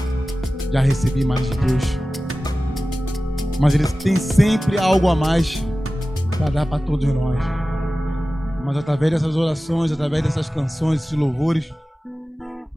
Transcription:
Already playing: C2 F3 C4 A4
0.02 shaker
0.05 shaker
0.10 shaker
0.28 F1, closed hi-hat, shaker
0.43 kick, closed hi-hat, shaker
0.59 F1, closed hi-hat, shaker
0.90 closed hi-hat, mid tom, shaker
1.06 closed hi-hat, shaker
1.21 shaker
1.36 cross-stick, mid tom
1.52 kick, shaker
1.68 closed hi-hat, shaker
1.82 F1, kick, closed hi-hat, shaker
2.14 shaker
2.30 closed hi-hat, mid tom, shaker
2.44 C2, cross-stick, closed hi-hat, shaker
2.75 F1, closed hi-hat, shaker
2.92 closed hi-hat, shaker
3.07 closed hi-hat
3.14 shaker
3.38 closed hi-hat, shaker
3.52 closed hi-hat, shaker
3.70 closed hi-hat, shaker
3.84 kick, cross-stick
4.00 shaker
4.15 closed hi-hat, mid tom, shaker
4.30 F1, kick, closed hi-hat, shaker
4.61 closed hi-hat, shaker
4.77 closed hi-hat, mid tom, shaker
4.93 C2, cross-stick, closed hi-hat, shaker
5.23 F1, closed hi-hat, shaker
5.39 kick, closed hi-hat, shaker
5.54 F1, closed hi-hat, shaker
5.85 closed hi-hat, mid tom
6.01 closed hi-hat, shaker
6.16 F2, closed hi-hat, shaker
6.32 cross-stick, mid tom
6.47 F1 F3 C4 A4, kick

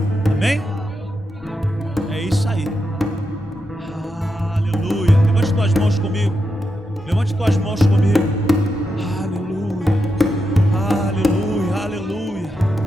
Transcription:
0.26 kendang slap, kendang high, kendang low
0.43 kendang slap
0.77 kendang slap
1.30 kendang slap
1.47 kendang slap
1.63 kendang low
1.81 kendang slap
1.97 kendang slap, kendang high, kendang low
2.32 kendang high, kendang low
2.49 kendang slap
2.66 kendang slap, kendang high
3.01 kendang slap, kendang high, kendang low
3.18 kendang slap
3.52 kendang slap
3.88 kendang slap
4.04 kendang slap
4.21 kendang low
4.39 kendang low
4.56 kendang low
4.73 kendang high
4.90 kendang high
5.08 kendang low
5.25 kendang slap
5.42 kendang slap, kendang high
5.76 kendang slap, kendang high, kendang low
6.26 kendang slap
6.62 kendang slap
6.96 kendang slap
7.12 kendang low
7.30 kendang slap
7.47 kendang slap, kendang high, kendang low
7.81 kendang high, kendang low
7.98 kendang slap
8.15 kendang slap, kendang high
8.49 kendang slap, kendang high, kendang low
8.66 kendang slap
9.01 kendang slap
9.36 kendang slap
9.70 kendang slap
9.87 kendang high, kendang low
10.04 kendang slap
10.21 kendang slap, kendang high, kendang low
10.56 kendang low
10.74 kendang slap
10.90 kendang slap, kendang high
11.25 kendang slap, kendang high, kendang low
11.43 kendang slap
11.77 kendang slap
12.10 kendang slap
12.27 kendang slap
12.44 kendang slap
12.61 kendang low
12.78 kendang slap

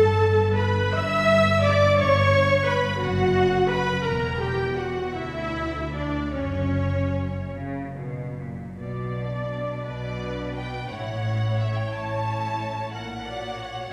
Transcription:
Already playing: G1 G2 A4 A5
0.56 B4 B5
0.94 G1 G2 E5 E6
1.63 D5 D6
1.97 G1 G2 C#5 C#6
2.66 B4 B5
3.01 F#1 F#2 F#4 F#5
3.69 B4 B5
4.04 E1 E2 A#4 A#5
4.40 G4 G5
4.76 F#4 F#5
5.13 D2 E4 E5
5.92 D4 D5
6.33 F#1 F#2 C#4 C#5
7.54 F#1 C#3
7.96 B2
8.38 A#2
8.78 B1 B2 D5
9.14 D4 D5
9.86 B1 B2 B4 D5
10.21 D4 D5
10.55 G5
10.89 A1 A2 E4 C#5 F#5
11.23 E4 C#5
11.59 E5
11.76 G5
11.92 A1 A2 A5
12.27 E4 C#5
12.93 A#1 A#2 A#4 F#5
13.25 F#4 C#5 D5
13.59 C#5

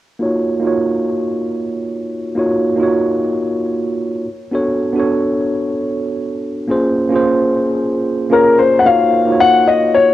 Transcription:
0.20 A#3 D#4 F4 F#4 C#5
0.60 A#3 D#4 F4
0.65 F#4 C#5
2.35 A#3 D#4 F4 F#4 C#5
2.76 A#3 D#4 F4
2.81 F#4 C#5
4.51 B3 D4 F#4 A4 C#5
4.92 B3 D4 F#4
4.98 A4 C#5
6.67 A#3 C#4 F4 G#4 C5
7.09 A#3 C#4 F4
7.14 G#4 C5
8.30 A#3 C#4 F4 G#4 A#4 C#5
8.59 C5
8.79 F#5
8.84 A#3 D#4 F4 F#4 C#5 F5
9.25 A#3 D#4 F4
9.30 F#4 C#5
9.40 F#5
9.67 D#5
9.94 C#5

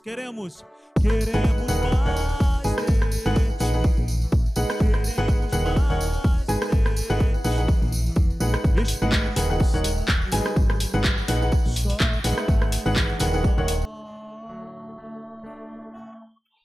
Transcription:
0.96 G#1, kick, tambourine
1.09 cross-stick, tambourine
1.21 tambourine
1.33 G#1 G#3 D#4 G#4 B4 F#5, tambourine
1.44 kick, tambourine
1.58 tambourine
1.68 D#1 D#3 D#4 G#4 B4 F#5, tambourine
1.82 D#3 D#4 G#4 B4 F#5, tambourine
1.92 kick, tambourine
2.06 D#1 D#3 D#4 A#4 C#5 F#5, tambourine
2.17 tambourine
2.29 tambourine
2.40 D#1, kick, tambourine
2.53 tambourine
2.64 G#1 G#3 D#4 G#4 B4 G#5, tambourine
2.78 cross-stick, tambourine
2.87 G#1, kick, tambourine
3.02 cross-stick, tambourine
3.12 tambourine
3.26 G#1 G#3 D#4 G#4 B4 F#5, tambourine
3.36 kick, tambourine
3.50 tambourine
3.60 A#1 D#4 G#4 B4 F#5, tambourine
3.73 D#4 G#4 B4 F#5, tambourine
3.84 kick, tambourine
3.97 A#1, tambourine
4.08 tambourine
4.21 tambourine
4.32 A#1, kick, tambourine
4.46 tambourine
4.56 A#1 G#3 D#4 G#4 B4 F#5, tambourine
4.70 cross-stick, tambourine
4.80 G#1, kick, tambourine
4.94 cross-stick, tambourine
5.04 tambourine
5.17 G#1 G#3 D#4 G#4 B4 F#5, tambourine
5.28 kick, tambourine
5.42 tambourine
5.52 D#1 D#3 D#4 G#4 B4 F#5, tambourine
5.66 D#3 D#4 G#4 B4 F#5, tambourine
5.76 kick, tambourine
5.90 D#1 D#3 D#4 A#4 C#5 F#5, tambourine
6.01 tambourine
6.13 tambourine
6.24 D#1, kick, tambourine
6.38 tambourine
6.48 G#1 G#3 D#4 G#4 B4 G#5, tambourine
6.62 cross-stick, tambourine
6.72 G#1, kick, tambourine
6.86 cross-stick, tambourine
6.96 tambourine
7.10 G#1 G#3 D#4 G#4 B4 F#5, tambourine
7.20 kick, tambourine
7.34 tambourine
7.44 A#1 D#4 G#4 B4 F#5, tambourine
7.58 D#4 G#4 B4 F#5, tambourine
7.68 kick, tambourine
7.82 A#1, tambourine
7.92 tambourine
8.06 tambourine
8.16 F1, kick, tambourine
8.30 tambourine
8.40 A#1 G#3 D#4 G#4 B4 F#5, tambourine
8.54 cross-stick, tambourine
8.64 G#1, kick, tambourine
8.77 cross-stick, tambourine
8.88 open hi-hat, tambourine
9.02 G#1 G#3 D#4 G#4 B4 F#5, tambourine
9.12 kick, clap, tambourine
9.26 tambourine
9.36 D#1 D#3 D#4 G#4 B4 F#5, open hi-hat, tambourine
9.50 D#3 D#4 G#4 B4 F#5, tambourine
9.60 kick, tambourine
9.73 D#1 D#3 D#4 A#4 C#5 F#5, tambourine
9.84 open hi-hat, tambourine
9.98 tambourine
10.08 D#1, kick, clap, tambourine
10.22 tambourine
10.32 G#1 G#3 D#4 G#4 B4 G#5, open hi-hat, tambourine
10.45 cross-stick, tambourine
10.56 G#1, kick, tambourine
10.70 cross-stick, tambourine
10.80 open hi-hat, tambourine
10.94 G#1 G#3 D#4 G#4 B4 F#5, tambourine
11.04 kick, clap, tambourine
11.18 tambourine
11.28 A#1 D#4 G#4 B4 F#5, open hi-hat, tambourine
11.42 D#4 G#4 B4 F#5, tambourine
11.52 kick, tambourine
11.66 A#1, tambourine
11.76 open hi-hat, tambourine
11.89 open hi-hat, tambourine
12.00 A#1, kick, clap, tambourine
12.13 tambourine
12.24 A#1 G#3 D#4 G#4 B4 F#5, open hi-hat, tambourine
12.38 cross-stick, tambourine
12.48 G#1, kick, tambourine
12.61 cross-stick, tambourine
12.72 open hi-hat, tambourine
12.86 G#1 G#3 D#4 G#4 B4 F#5, tambourine
12.96 kick, clap, tambourine
13.09 tambourine
13.20 D#1 D#3 D#4 G#4 B4 F#5, open hi-hat, tambourine
13.33 D#3 D#4 G#4 B4 F#5, tambourine
13.44 kick, tambourine
13.58 D#1 D#3 D#4 A#4 C#5 F#5, tambourine
13.68 open hi-hat, tambourine
13.82 tambourine

